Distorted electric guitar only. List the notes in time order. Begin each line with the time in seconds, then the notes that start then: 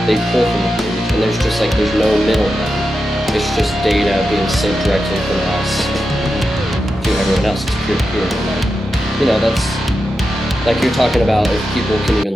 Already playing: A#2 F3 A#3
1.70 C#2 G#2 C#3
3.90 C#2 G#2 C#3
4.21 C#2 G#2 C#3
6.41 C#2 G#2 C#3
7.05 C2 G2 C3
7.36 C2 G2
7.67 D2 A2 D3
7.98 C2 G2 C3
8.30 D#2 A#2 D#3
8.62 C2 G2
8.93 C2 G2 C3
9.56 C2 G2 C3
9.88 C2 G2
10.20 D2 A2 D3
10.50 C2 G2 C3
10.81 D#2 A#2 D#3
11.13 C2 G2
11.46 C2 G2 C3
12.08 C2 G2 C3